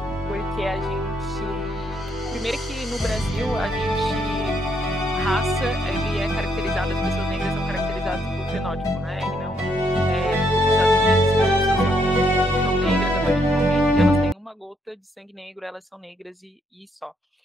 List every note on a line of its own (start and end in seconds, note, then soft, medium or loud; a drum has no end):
0.00 2.96 F#1 medium
0.00 0.77 D4 soft
0.00 0.77 C#5 soft
0.00 2.59 A5 soft
0.00 1.86 C#6 soft
0.07 0.66 F#1 soft
0.07 0.65 F#2 soft
0.07 2.59 E4 soft
0.07 3.01 G4 soft
0.07 3.01 B4 soft
0.07 3.01 B5 soft
0.07 cymbal swell soft
0.80 1.35 G4 soft
0.80 1.35 B4 soft
0.80 1.35 F#5 soft
1.54 2.12 F#2 soft
2.27 2.81 G4 soft
2.27 2.82 B4 soft
2.27 2.81 F#5 soft
3.00 3.65 F#1 soft
3.00 8.82 F#1 medium
3.00 3.22 F#2 soft
3.00 5.89 D4 medium
3.00 3.08 E5 soft
3.00 8.82 E5 medium
3.00 5.89 A5 medium
3.00 8.45 D6 soft
3.00 impact soft
3.36 3.59 F#3 soft
3.36 4.42 A4 medium
3.36 4.43 A4 soft
3.36 3.45 E5 soft
3.36 4.42 A5 soft
3.72 4.38 F#1 soft
3.72 3.96 F#2 soft
3.72 3.80 E5 soft
3.72 8.44 D#6 soft
4.10 4.32 F#2 soft
4.10 4.19 E5 soft
4.10 6.26 E5 soft
4.46 5.11 F#1 soft
4.46 4.69 F#2 soft
4.46 5.93 F#4 medium
4.46 4.54 E5 soft
4.46 5.92 F#5 medium
4.83 5.05 F#3 soft
4.83 4.91 E5 soft
5.19 5.84 F#1 soft
5.19 5.42 F#2 medium
5.19 5.27 E5 soft
5.56 5.79 F#3 soft
5.56 5.64 E5 soft
5.93 6.57 F#1 soft
5.93 6.15 F#2 medium
5.93 8.49 E4 soft
5.93 8.45 E4 soft
5.93 8.86 B4 medium
5.93 8.45 E5 soft
5.93 8.86 G5 medium
5.93 6.02 G5 soft
6.29 6.51 F#3 soft
6.29 6.38 G5 soft
6.66 7.31 F#1 soft
6.66 6.88 F#2 soft
6.66 6.74 G5 soft
7.02 7.24 F#2 medium
7.02 7.12 G5 soft
7.39 8.04 F#1 soft
7.39 7.61 F#2 soft
7.39 7.48 G5 soft
7.75 7.97 F#3 soft
7.75 9.92 E5 soft
7.75 7.84 G5 soft
8.11 8.78 F#1 medium
8.11 8.33 F#2 medium
8.11 8.19 G5 soft
8.48 8.71 F#3 soft
8.48 8.56 G5 soft
8.85 14.32 F#1 medium
8.85 9.50 F#1 medium
8.85 9.07 F#2 medium
8.85 11.78 C#5 medium
8.85 8.93 E5 medium
8.85 11.75 E5 medium
8.85 11.79 A5 medium
9.20 9.44 F#3 soft
9.20 9.28 E5 soft
9.20 11.38 B5 soft
9.58 10.23 F#1 medium
9.58 9.81 F#2 medium
9.58 10.27 F#4 medium
9.58 9.66 E5 medium
9.58 10.28 F#5 medium
9.95 10.17 F#2 medium
9.95 10.03 E5 medium
10.31 10.96 F#1 medium
10.31 10.53 F#2 medium
10.31 11.41 A4 medium
10.31 10.40 E5 medium
10.31 11.41 A5 medium
10.68 10.90 F#3 soft
10.68 10.77 E5 medium
11.04 11.69 F#1 medium
11.04 11.26 F#2 medium
11.04 11.13 E5 medium
11.40 11.63 F#3 medium
11.40 11.78 G4 medium
11.40 11.51 E5 medium
11.40 11.77 G5 medium
11.40 11.79 G5 medium
11.77 12.43 F#1 medium
11.77 12.00 F#2 medium
11.77 12.85 F#4 medium
11.77 14.32 B4 medium
11.77 11.87 B4 medium
11.77 14.32 D5 medium
11.77 14.32 F#5 medium
11.77 12.88 F#5 medium
11.77 13.94 C#6 soft
12.15 12.37 F#3 medium
12.15 12.24 B4 medium
12.50 13.15 F#1 medium
12.50 12.74 F#2 medium
12.50 12.61 B4 medium
12.86 13.10 F#2 medium
12.86 13.23 E4 medium
12.86 13.24 E4 medium
12.86 12.97 B4 medium
12.86 13.24 E5 medium
13.23 13.89 F#1 medium
13.23 13.47 F#2 medium
13.23 14.32 D4 medium
13.23 13.33 B4 medium
13.23 14.32 D5 medium
13.61 13.83 F#3 medium
13.61 13.69 B4 medium
13.98 14.32 F#1 medium
13.98 14.20 F#2 medium
13.98 14.07 B4 medium